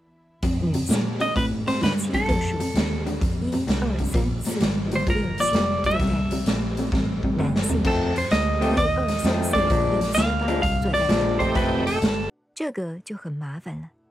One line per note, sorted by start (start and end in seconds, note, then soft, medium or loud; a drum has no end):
0.43 0.88 F2 medium
0.43 0.71 F2 medium
0.43 0.72 C3 medium
0.43 kick medium
0.43 closed hi-hat medium
0.74 0.88 F2 medium
0.74 0.88 C3 medium
0.74 closed hi-hat medium
0.89 1.17 F2 medium
0.89 1.34 A#2 medium
0.89 1.17 D3 medium
0.89 snare medium
0.89 closed hi-hat medium
1.20 1.34 F2 medium
1.20 1.34 D3 medium
1.20 1.35 D#5 medium
1.20 closed hi-hat medium
1.35 1.64 F2 medium
1.35 1.81 A2 medium
1.35 1.64 C3 medium
1.35 1.45 B4 medium
1.35 kick medium
1.35 closed hi-hat medium
1.67 1.81 F2 medium
1.67 1.81 C3 medium
1.67 1.83 C5 medium
1.67 snare soft
1.67 closed hi-hat medium
1.82 2.10 F2 medium
1.82 2.27 G2 medium
1.82 2.10 D3 medium
1.82 1.92 B4 medium
1.82 snare medium
1.82 closed hi-hat medium
2.14 2.27 F2 medium
2.14 2.27 D3 medium
2.14 3.03 A4 medium
2.14 kick medium
2.14 closed hi-hat medium
2.28 2.56 F2 medium
2.28 2.74 F2 medium
2.28 2.56 C3 medium
2.28 kick medium
2.28 closed hi-hat medium
2.60 2.74 F2 medium
2.60 2.74 C3 medium
2.60 closed hi-hat medium
2.74 3.20 D#2 medium
2.74 3.03 F2 medium
2.74 3.04 D3 medium
2.74 snare loud
2.74 closed hi-hat medium
3.06 3.20 F2 medium
3.06 3.20 D3 medium
3.06 closed hi-hat medium
3.21 3.49 F2 medium
3.21 3.67 F2 medium
3.21 3.49 C3 medium
3.21 kick loud
3.21 closed hi-hat medium
3.52 3.66 F2 medium
3.52 3.67 C3 medium
3.52 closed hi-hat soft
3.67 4.12 C2 medium
3.67 3.95 F2 medium
3.67 3.96 D3 medium
3.67 snare medium
3.67 closed hi-hat medium
3.99 4.13 F2 medium
3.99 4.13 D3 medium
3.99 kick medium
3.99 closed hi-hat soft
4.14 4.43 A#1 medium
4.14 4.42 A#2 medium
4.14 4.43 F3 medium
4.14 kick medium
4.14 closed hi-hat medium
4.45 4.60 A#2 medium
4.45 4.60 F3 medium
4.45 muted fingered electric bass stroke soft
4.45 snare soft
4.45 closed hi-hat medium
4.60 5.06 G#1 medium
4.60 4.89 A#2 medium
4.60 4.89 G3 medium
4.60 snare medium
4.60 closed hi-hat medium
4.92 5.06 A#2 medium
4.92 5.06 G3 medium
4.92 5.09 C5 medium
4.92 closed hi-hat medium
5.07 5.52 G1 medium
5.07 5.35 A#2 medium
5.07 5.35 F3 medium
5.07 5.40 A#4 medium
5.07 kick loud
5.07 closed hi-hat medium
5.38 5.53 A#2 medium
5.38 5.53 F3 medium
5.38 5.86 D5 medium
5.38 closed hi-hat medium
5.53 5.98 F1 medium
5.53 5.82 A#2 medium
5.53 5.82 G3 medium
5.53 snare medium
5.53 closed hi-hat medium
5.84 5.99 A#2 medium
5.84 5.99 G3 medium
5.84 7.36 E5 medium
5.84 kick medium
5.84 closed hi-hat medium
6.00 6.45 C2 medium
6.00 6.28 C3 medium
6.00 6.28 G3 medium
6.00 kick medium
6.00 snare soft
6.00 closed hi-hat medium
6.31 6.45 C3 medium
6.31 6.45 G3 medium
6.31 closed hi-hat medium
6.46 6.91 A#1 medium
6.46 6.74 C3 medium
6.46 6.75 A3 medium
6.46 snare medium
6.46 closed hi-hat medium
6.77 6.92 C3 medium
6.77 6.92 A3 medium
6.77 closed hi-hat medium
6.92 7.37 A1 medium
6.92 7.20 C3 medium
6.92 7.21 G3 medium
6.92 kick loud
6.92 snare soft
7.23 7.37 C3 medium
7.23 7.38 G3 medium
7.23 kick medium
7.39 7.84 G1 medium
7.39 7.67 C3 medium
7.39 7.67 A3 medium
7.39 mid tom medium
7.56 snare medium
7.69 7.83 C3 medium
7.69 7.84 A3 medium
7.69 floor tom medium
7.84 8.16 F2 medium
7.84 8.30 F2 medium
7.84 8.15 D#3 medium
7.84 8.14 A3 medium
7.84 8.14 C4 medium
7.84 8.17 A4 medium
7.84 kick loud
7.84 crash medium
8.15 8.33 C5 medium
8.15 muted clean electric guitar stroke soft
8.15 closed hi-hat medium
8.31 8.76 D2 medium
8.31 8.76 D#5 medium
8.31 muted clean electric guitar stroke soft
8.31 snare loud
8.31 closed hi-hat medium
8.60 8.77 F2 medium
8.60 8.77 D#3 medium
8.60 8.75 A3 medium
8.60 8.77 A3 medium
8.60 8.75 C4 medium
8.60 8.77 C4 medium
8.60 8.76 D#4 medium
8.60 8.76 G4 medium
8.60 closed hi-hat medium
8.77 9.23 D#2 medium
8.77 9.53 D#5 medium
8.77 muted clean electric guitar stroke soft
8.77 kick loud
8.77 closed hi-hat medium
9.08 muted clean electric guitar stroke soft
9.08 snare soft
9.08 closed hi-hat medium
9.23 9.69 F2 medium
9.23 9.55 F2 medium
9.23 9.55 D#3 medium
9.23 9.54 A3 medium
9.23 9.54 C4 medium
9.23 snare medium
9.23 closed hi-hat medium
9.53 9.68 G#3 medium
9.53 9.69 C4 medium
9.53 9.69 D4 medium
9.53 9.69 F4 medium
9.53 10.14 D5 medium
9.53 muted clean electric guitar stroke soft
9.53 kick medium
9.53 snare soft
9.53 closed hi-hat medium
9.70 10.15 A#1 medium
9.70 10.02 A#2 medium
9.70 10.02 F3 medium
9.70 10.01 G#3 medium
9.70 10.01 D4 medium
9.70 kick medium
9.70 closed hi-hat medium
10.01 muted clean electric guitar stroke soft
10.01 snare soft
10.01 closed hi-hat medium
10.15 10.62 D2 medium
10.15 10.61 F5 loud
10.15 muted clean electric guitar stroke soft
10.15 snare loud
10.15 closed hi-hat medium
10.48 10.62 A#2 medium
10.48 10.63 F3 medium
10.48 10.63 G#3 medium
10.48 10.63 D4 medium
10.48 closed hi-hat medium
10.62 11.08 C2 medium
10.62 10.92 F5 medium
10.62 muted clean electric guitar stroke soft
10.62 kick loud
10.62 closed hi-hat medium
10.93 11.42 D5 loud
10.93 muted clean electric guitar stroke soft
10.93 closed hi-hat medium
11.09 11.54 A#1 medium
11.09 11.40 A#2 medium
11.09 11.39 F3 medium
11.09 11.39 G#3 medium
11.09 11.38 D4 medium
11.09 snare loud
11.09 closed hi-hat medium
11.39 11.99 A3 medium
11.39 11.99 C4 medium
11.39 11.99 D#4 medium
11.39 11.99 G4 medium
11.39 11.56 C5 medium
11.39 muted clean electric guitar stroke soft
11.39 kick medium
11.39 closed hi-hat soft
11.55 12.01 F1 medium
11.55 11.86 F2 medium
11.55 11.87 D#3 medium
11.55 11.86 A3 medium
11.55 11.86 C4 medium
11.55 11.86 B4 medium
11.55 kick loud
11.55 closed hi-hat medium
11.87 12.30 A4 medium
11.87 muted clean electric guitar stroke soft
11.87 closed hi-hat medium
12.02 12.30 G1 medium
12.02 muted clean electric guitar stroke soft
12.02 snare loud
12.02 closed hi-hat medium